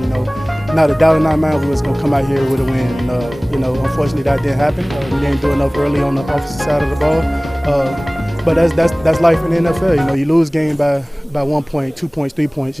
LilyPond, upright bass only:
\new Staff \with { instrumentName = "Upright bass" } { \clef bass \time 4/4 \key des \major \tempo 4 = 142 aes,,8. aes,,4~ aes,,16 aes,,4 f,4 | bes,,8. bes,,4~ bes,,16 bes,,4 bes,,4 | bes,,8. bes,,4~ bes,,16 bes,,4 bes,,4 | des,8. des,8. des,8 des8. des8 aes,,8. |
des,8. des,8. des,8 des8. des8 aes,,8. | ees,8. ees,8. ees,8 ees8. ees8 bes,,8. | }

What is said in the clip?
You know, not a doubt in our mind we was going to come out here with a win. And, uh, you know, unfortunately that didn't happen. Uh, we didn't do enough early on the offensive side of the ball. Uh, but that's that's that's life in the NFL. You know, you lose game by by one point, two points, three points.